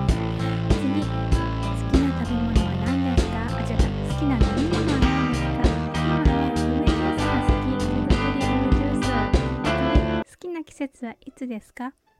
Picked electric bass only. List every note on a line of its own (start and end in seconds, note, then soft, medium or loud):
0.08 0.36 A1 medium
0.40 0.67 A1 medium
0.70 0.98 G2 medium
1.02 1.29 A1 medium
1.32 1.87 A1 medium
1.94 2.21 E2 medium
2.25 2.52 F1 medium
2.55 2.83 F1 medium
2.86 3.14 F2 medium
3.17 3.45 F1 medium
3.48 3.81 A1 medium
3.79 4.06 G1 medium
4.10 4.38 C2 medium
4.41 4.68 F1 medium
4.72 4.99 G1 medium
5.03 5.24 D#2 medium
5.32 5.54 C2 medium
5.63 5.85 D#2 medium
5.95 6.16 D#2 medium
6.25 6.46 D#2 medium
6.56 6.77 D#2 medium
6.87 7.08 D#2 medium
7.17 7.38 G1 medium
7.49 7.70 G1 medium
7.80 8.01 F1 medium
8.11 8.32 G1 medium
8.42 8.63 G1 medium
8.72 8.93 G1 medium
9.03 9.24 G1 medium
9.33 9.54 C2 medium
9.66 9.86 D2 medium
9.95 10.16 D2 medium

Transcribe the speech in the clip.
次、好きな食べ物は何ですか？あ、違った。好きな飲み物は何ですか？今ね、梅ジュースが好き。手作り梅ジュース。次、好きな季節はいつですか？